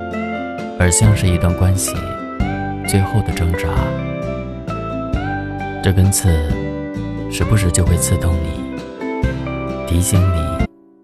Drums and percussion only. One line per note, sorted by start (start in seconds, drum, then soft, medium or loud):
0.12 ride medium
0.58 cross-stick medium
0.58 ride medium
0.81 ride medium
1.04 kick loud
1.04 ride medium
1.49 ride medium
1.95 cross-stick medium
1.95 ride medium
2.40 kick loud
2.40 ride medium
2.86 ride medium
3.31 cross-stick medium
3.31 ride medium
3.54 ride medium
3.77 kick loud
3.77 ride medium
4.22 ride medium
4.68 cross-stick medium
4.68 ride medium
5.13 kick loud
5.13 ride medium
5.59 ride medium
6.04 cross-stick medium
6.04 ride medium
6.28 ride medium
6.50 kick loud
6.50 ride medium
6.96 ride medium
7.41 cross-stick medium
7.41 ride medium
7.87 kick loud
7.87 ride medium
8.32 ride medium
8.78 cross-stick medium
8.78 ride medium
9.00 ride medium
9.23 kick loud
9.23 crash medium
9.69 ride medium
10.15 snare medium
10.15 ride medium
10.60 kick loud
10.60 ride medium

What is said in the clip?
而像是一段关系最后的挣扎。这根刺，时不时就会刺痛你，提醒你。